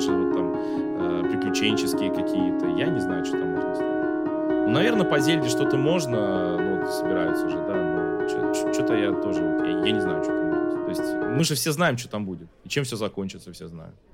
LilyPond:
\new Staff \with { instrumentName = "Harp" } { \time 7/8 \key ees \minor \tempo 4 = 129 f'8 ees'8 des'8 des'8 f'8 ges'8 aes'8 | f'8 ees'8 des'8 des'8 f'8 ges'8 aes'8 | ges'8 ees'8 ges'8 f'8 ees'8 ges'8 aes'8 | ges'8 ees'8 ges'8 f'8 ees'8 ges'8 aes'8 |
ges'8 ees'8 ges'8 f'8 ees'8 ges'8 aes'8 | ges'8 ees'8 ges'8 f'8 ees'8 ges'8 aes'8 | ges'8 ees'8 ges'8 f'8 ees'8 ges'8 aes'8 | }